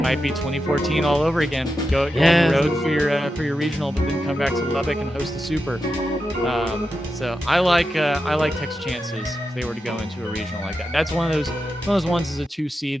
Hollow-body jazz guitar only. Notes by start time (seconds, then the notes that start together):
0.05 D3 D4
0.29 G#3 G#4
3.23 D#3 F#3 C#4 F4
3.98 D#3 F#3 C#4
5.20 D#3 F#3 C#4 F4
6.91 D#3 F#3 C#4 F4
8.40 G#3 B3 F#4 A#4
9.87 G#3 B3 F#4 A#4
11.47 G#3 B3 F#4 A#4
12.07 D#3 F#3 C#4 F4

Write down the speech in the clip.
might be 2014 all over again. Go go on the road for your uh, for your regional, but then come back to Lubbock and host the super. Um, so I like uh, I like Tech's chances if they were to go into a regional like that. That's one of those one of those ones as a two seed.